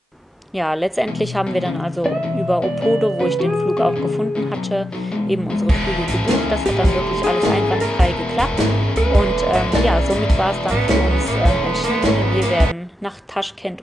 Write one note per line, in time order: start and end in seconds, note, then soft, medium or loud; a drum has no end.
1.08 1.42 E2 medium
1.08 1.42 B2 medium
1.47 1.64 E2 medium
1.47 1.64 B2 medium
1.65 2.00 E2 medium
1.65 2.00 C#3 medium
2.04 2.21 E2 medium
2.04 2.22 C#3 medium
2.04 2.63 E5 medium
2.23 2.58 E2 medium
2.23 2.58 B2 medium
2.62 2.79 E2 medium
2.62 2.79 B2 medium
2.62 2.81 D5 medium
2.81 3.16 E2 medium
2.81 3.16 C#3 medium
2.81 3.21 D5 medium
3.19 3.37 E2 medium
3.19 3.37 C#3 medium
3.19 3.40 B4 medium
3.39 3.73 E2 medium
3.39 3.74 B2 medium
3.39 4.51 G#4 medium
3.77 3.94 E2 medium
3.77 3.94 B2 medium
3.96 4.31 E2 medium
3.96 4.31 C#3 medium
4.35 4.52 E2 medium
4.35 4.53 C#3 medium
4.54 4.89 B2 medium
4.54 4.89 F#3 medium
4.92 5.10 B2 medium
4.92 5.10 F#3 medium
5.12 5.46 B2 medium
5.12 5.46 G#3 medium
5.50 5.67 B2 medium
5.50 5.67 G#3 medium
5.69 5.96 E1 medium
5.69 6.04 E2 medium
5.69 6.04 B2 medium
5.69 kick loud
5.69 crash medium
6.08 6.21 A1 medium
6.08 6.25 E2 medium
6.08 6.25 B2 medium
6.08 closed hi-hat medium
6.27 6.54 C#2 medium
6.27 6.62 E2 medium
6.27 6.62 C#3 medium
6.27 snare loud
6.27 closed hi-hat medium
6.65 6.79 A1 medium
6.65 6.83 E2 medium
6.65 6.83 C#3 medium
6.65 7.24 G4 medium
6.65 closed hi-hat medium
6.84 7.25 E1 medium
6.84 7.20 E2 medium
6.84 7.20 D3 medium
6.84 kick loud
6.84 closed hi-hat medium
7.23 7.41 E2 medium
7.23 7.41 D3 medium
7.23 7.72 G#4 medium
7.23 closed hi-hat medium
7.42 7.82 G#1 medium
7.42 7.77 E2 medium
7.42 7.77 C#3 medium
7.42 snare loud
7.42 closed hi-hat medium
7.72 7.81 A4 medium
7.80 7.98 E2 medium
7.80 7.99 C#3 medium
7.80 8.92 A#4 medium
7.80 closed hi-hat medium
7.99 8.26 E1 medium
7.99 8.35 E2 medium
7.99 8.35 B2 medium
7.99 kick loud
7.99 closed hi-hat medium
8.38 8.52 E1 medium
8.38 8.55 E2 medium
8.38 8.56 B2 medium
8.38 closed hi-hat medium
8.57 8.84 G#1 medium
8.57 8.92 E2 medium
8.57 8.92 C#3 medium
8.57 snare loud
8.57 closed hi-hat medium
8.96 9.09 D2 medium
8.96 9.13 E2 medium
8.96 9.13 C#3 medium
8.96 9.50 B4 medium
8.96 closed hi-hat medium
9.15 9.42 E1 medium
9.15 9.50 E2 medium
9.15 9.50 D3 medium
9.15 kick loud
9.15 closed hi-hat medium
9.53 9.67 A1 medium
9.53 9.71 E2 medium
9.53 9.71 D3 medium
9.53 9.61 E5 medium
9.53 closed hi-hat medium
9.72 9.99 B1 medium
9.72 10.08 E2 medium
9.72 10.08 C#3 medium
9.72 10.85 D5 medium
9.72 snare loud
9.72 closed hi-hat medium
10.10 10.24 G#1 medium
10.10 10.28 E2 medium
10.10 10.28 C#3 medium
10.10 closed hi-hat medium
10.29 10.57 E1 medium
10.29 10.64 E2 medium
10.29 10.65 B2 medium
10.29 kick loud
10.29 closed hi-hat medium
10.68 10.82 A1 medium
10.68 10.85 E2 medium
10.68 10.86 B2 medium
10.68 10.88 B3 loud
10.68 closed hi-hat medium
10.87 11.15 C#2 medium
10.87 11.22 E2 medium
10.87 11.22 C#3 medium
10.87 11.10 C#4 medium
10.87 snare loud
10.87 closed hi-hat medium
11.09 11.26 B3 medium
11.25 11.40 A1 medium
11.25 11.43 E2 medium
11.25 11.43 C#3 medium
11.25 11.48 B3 medium
11.25 closed hi-hat medium
11.45 11.85 E1 medium
11.45 11.80 E2 medium
11.45 11.80 D3 medium
11.45 11.67 C#4 medium
11.45 kick loud
11.45 closed hi-hat medium
11.65 11.83 B3 medium
11.84 12.01 E2 medium
11.84 12.01 D3 medium
11.84 12.06 B3 medium
11.84 closed hi-hat medium
12.02 12.43 G#1 medium
12.02 12.38 E2 medium
12.02 12.38 C#3 medium
12.02 12.24 C#4 medium
12.02 snare loud
12.02 closed hi-hat medium
12.23 12.41 B3 medium
12.41 12.59 E2 medium
12.41 12.59 C#3 medium
12.41 12.72 B3 loud
12.41 closed hi-hat medium
12.60 12.72 E1 medium
12.60 12.72 E2 medium
12.60 12.72 B2 medium
12.60 kick loud
12.60 closed hi-hat medium